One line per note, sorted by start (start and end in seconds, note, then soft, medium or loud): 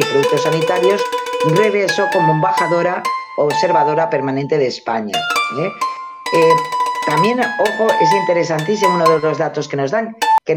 0.01 0.23 A4 medium
0.23 0.28 B4 medium
0.29 0.36 B4 soft
0.37 0.44 B4 medium
0.45 0.51 B4 medium
0.52 0.60 B4 medium
0.61 0.66 B4 medium
0.67 0.75 B4 soft
0.76 0.82 B4 soft
0.83 0.89 B4 medium
0.90 0.98 B4 soft
0.99 1.04 B4 medium
1.05 1.11 B4 soft
1.12 1.17 B4 medium
1.18 1.25 B4 soft
1.26 1.32 B4 soft
1.33 1.39 B4 soft
1.40 1.48 B4 medium
1.49 1.55 B4 soft
1.56 1.62 B4 medium
1.63 1.73 B4 soft
1.89 2.12 G#5 medium
2.12 2.56 A5 medium
2.58 3.04 B5 medium
3.05 3.50 C6 medium
3.50 4.40 A5 medium
5.14 5.31 F5 medium
5.30 5.35 E6 medium
5.36 5.79 D6 medium
5.81 6.26 C6 medium
6.26 6.33 B5 medium
6.34 6.41 B5 medium
6.42 6.49 B5 medium
6.50 6.57 B5 medium
6.58 6.63 B5 medium
6.65 6.71 B5 soft
6.72 6.79 B5 medium
6.80 6.85 B5 soft
6.86 6.94 B5 medium
6.95 7.01 B5 soft
7.02 7.09 B5 medium
7.11 7.16 B5 medium
7.17 7.23 B5 medium
7.24 7.32 B5 medium
7.42 7.65 G#5 medium
7.66 7.88 A5 medium
7.89 8.11 A5 medium
8.11 8.56 B5 medium
8.59 8.83 A5 medium
8.84 9.05 B5 medium
9.06 9.95 C6 medium
10.22 10.38 A5 medium